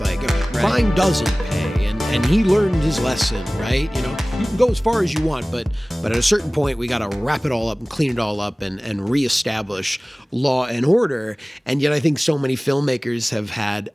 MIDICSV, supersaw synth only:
0, 0, Header, 1, 2, 480
1, 0, Start_track
1, 0, Tempo, 487805
1, 770, Time_signature, 4, 2, 24, 8
1, 13672, End_track
2, 0, Start_track
2, 0, Title_t, "Supersaw synth"
2, 0, Program_c, 0, 81
2, 0, Note_on_c, 0, 55, 78
2, 0, Note_on_c, 0, 64, 71
2, 0, Note_on_c, 0, 71, 72
2, 0, Note_on_c, 0, 74, 85
2, 263, Note_off_c, 0, 55, 0
2, 263, Note_off_c, 0, 64, 0
2, 263, Note_off_c, 0, 74, 0
2, 264, Note_off_c, 0, 71, 0
2, 291, Note_on_c, 0, 55, 77
2, 291, Note_on_c, 0, 64, 72
2, 291, Note_on_c, 0, 71, 73
2, 291, Note_on_c, 0, 74, 86
2, 404, Note_off_c, 0, 55, 0
2, 404, Note_off_c, 0, 64, 0
2, 404, Note_off_c, 0, 71, 0
2, 404, Note_off_c, 0, 74, 0
2, 771, Note_on_c, 0, 54, 83
2, 771, Note_on_c, 0, 62, 79
2, 771, Note_on_c, 0, 69, 78
2, 771, Note_on_c, 0, 74, 92
2, 1943, Note_off_c, 0, 54, 0
2, 1943, Note_off_c, 0, 69, 0
2, 1943, Note_off_c, 0, 74, 0
2, 1944, Note_off_c, 0, 62, 0
2, 1970, Note_on_c, 0, 54, 77
2, 1970, Note_on_c, 0, 62, 70
2, 1970, Note_on_c, 0, 69, 70
2, 1971, Note_on_c, 0, 74, 83
2, 2663, Note_off_c, 0, 54, 0
2, 2663, Note_off_c, 0, 62, 0
2, 2663, Note_off_c, 0, 69, 0
2, 2663, Note_off_c, 0, 74, 0
2, 2690, Note_on_c, 0, 55, 77
2, 2690, Note_on_c, 0, 60, 70
2, 2690, Note_on_c, 0, 69, 68
2, 2690, Note_on_c, 0, 76, 84
2, 3868, Note_off_c, 0, 55, 0
2, 3868, Note_off_c, 0, 60, 0
2, 3868, Note_off_c, 0, 69, 0
2, 3868, Note_off_c, 0, 76, 0
2, 3890, Note_on_c, 0, 55, 92
2, 3890, Note_on_c, 0, 60, 83
2, 3890, Note_on_c, 0, 69, 83
2, 3890, Note_on_c, 0, 76, 100
2, 4226, Note_off_c, 0, 55, 0
2, 4226, Note_off_c, 0, 60, 0
2, 4226, Note_off_c, 0, 69, 0
2, 4226, Note_off_c, 0, 76, 0
2, 4258, Note_on_c, 0, 55, 76
2, 4258, Note_on_c, 0, 60, 69
2, 4258, Note_on_c, 0, 69, 71
2, 4258, Note_on_c, 0, 76, 83
2, 4359, Note_off_c, 0, 55, 0
2, 4359, Note_off_c, 0, 60, 0
2, 4359, Note_off_c, 0, 69, 0
2, 4359, Note_off_c, 0, 76, 0
2, 13672, End_track
0, 0, End_of_file